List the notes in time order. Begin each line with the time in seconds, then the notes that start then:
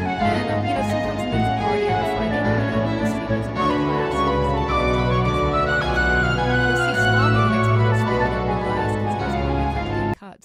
Already playing: F#2 A3 C#4 F#4
0.06 C#4 F#4 F#5
0.20 G#1 G#2 G#3 B3 F4 F5
0.34 B3 D#4 D#5
0.48 G#1 G#2 G#3
0.62 B3 F4 F5
0.76 G#1 G#2 G#3 G#4 G#5
0.90 B3 D#4 D#5
1.04 G#1 G#2 G#3
1.18 B3 F4 F5
1.32 A1 A2 A3 F#4 F#5
1.47 C#4
1.60 A1 A2 A3 G#4 G#5
1.74 C#4
1.88 A1 A2 A3 F#4 F#5
2.02 C#4 E4 E5
2.16 A1 A2 A3
2.30 C#4 D4 D5
2.44 A1 A2 A3 C#4 F#4
2.58 C#4 C#5
2.72 A1 A2 A3
2.86 C#4 E4 E5
3.00 A1 A2 A3 D4 D5
3.15 C#4
3.28 A1 A2 A3 C#4 C#5
3.43 C#4
3.56 D2 D3 A3 D4 F#4 C#5 C#6
3.70 B4 B5
3.98 A4 A5
4.12 C#2 C#3 C#5 C#6
4.27 B4 B5 C#6
4.31 B5
4.54 A4 A5
4.68 B1 B2 G#3 D4 F#4 D5 D6 E6
4.96 B4 B5
5.11 C#5 C#6
5.24 D2 D3 F#4 D5 D6
5.53 E5 E6
5.67 F#5 F#6
5.80 B1 B2 G#3 C#4 F4 G#5 G#6
5.95 F#5 F#6
6.23 F5 F6
6.37 B2 B3 F4 G#5 G#6
6.51 F#5 F#6
6.79 F5 F6
6.93 A1 A2 A3 C#4 F#4 F#5 F#6
7.21 E5 E6
7.35 D5 D6
7.49 A2 A3 F#4 C#5 C#6
7.78 B4 B5
7.92 A4 A5
8.05 B1 B2 G#3 D4 F#4 B4 B5
8.20 A4 A5
8.48 G#4 G#5
8.63 G#1 G#2 F#4 B4 B5
8.77 A4 A5
9.05 G#4 G#5
9.19 C#2 C#3 B3 C#4 F4 F#4 F#5
9.33 F4 F5
9.47 G#4 G#5
9.76 G#1 G#2 F4 F5
9.91 A4 A5